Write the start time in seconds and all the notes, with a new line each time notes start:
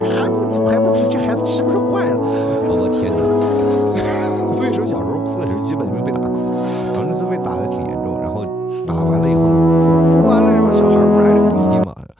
Already playing: A2 F#3 C#4 A4
0.09 B3
0.51 A3 C#5
0.94 B3
1.36 B3 D#4 B4
2.18 C#4 A4
2.62 B3 D#4
3.05 G#2 B3 E4 G#4
3.49 B3 C#4
3.92 C#4 D#4 F#4
4.37 B3 E4
4.85 A2 C#4 E4
5.34 C#4
5.84 B2 F#3 B3 D#4
6.87 B3
7.37 C#4
7.87 D#4
8.38 F#4
8.86 E2 E3 E4
9.77 C#4
10.22 A3
10.66 G#3 B3 F#4
11.09 E4
11.52 F#2 F#3 D#4